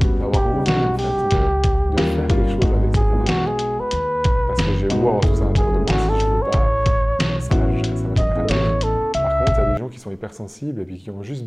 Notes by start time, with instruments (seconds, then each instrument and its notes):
0.00 upright bass D#2, grand piano G3 B3 C#4 F#4, kick, closed hi-hat
0.34 flugelhorn G4, kick, closed hi-hat
0.51 grand piano G3 B3 C#4 D4
0.59 grand piano D#4
0.66 upright bass B1, flugelhorn F#4, snare, closed hi-hat
0.98 flugelhorn G4, open hi-hat
1.18 muted upright bass stroke
1.31 upright bass C#2, kick, snare, closed hi-hat
1.64 kick, closed hi-hat
1.96 upright bass D#2, grand piano G3 A#3 C#4 F4, snare, closed hi-hat
2.29 upright bass G1, grand piano G3 A#3 C#4 F4, kick, closed hi-hat
2.61 upright bass G#1, grand piano G#3 B3 D#4 F#4, kick, closed hi-hat
2.94 flugelhorn G#4, kick, closed hi-hat
3.13 grand piano G#3 B3 D#4 F4
3.21 grand piano F#4
3.26 upright bass B1, flugelhorn F#4, snare, closed hi-hat
3.47 flugelhorn G#4
3.59 closed hi-hat
3.79 flugelhorn B4, muted upright bass stroke
3.91 upright bass D#2, closed hi-hat
4.24 upright bass B1, kick, closed hi-hat
4.58 upright bass F#1, snare, closed hi-hat
4.90 upright bass E1, grand piano G#3 B3 D#4 F#4, closed hi-hat
5.22 upright bass F#1, grand piano A3 C#4 E4 G#4, kick, closed hi-hat
5.55 flugelhorn G#4, kick, closed hi-hat
5.74 grand piano A3 C#4 E4 G#5
5.88 upright bass G#1, flugelhorn F#4, snare, closed hi-hat
6.09 flugelhorn A4
6.20 closed hi-hat
6.40 flugelhorn C#5, muted upright bass stroke
6.52 upright bass A1, kick, closed hi-hat
6.86 kick, closed hi-hat
7.19 upright bass B1, snare, closed hi-hat
7.50 upright bass A1, grand piano B3 C#4 E4 F#4, kick, closed hi-hat
7.84 closed hi-hat
8.16 flugelhorn D#5, kick, closed hi-hat
8.35 grand piano B3 C#4 E4 G#4
8.43 grand piano A4
8.49 upright bass A1, flugelhorn C#5, snare, closed hi-hat
8.81 flugelhorn A4, closed hi-hat
9.01 muted upright bass stroke
9.14 upright bass C#2, flugelhorn E5, closed hi-hat
9.47 upright bass B1, kick, closed hi-hat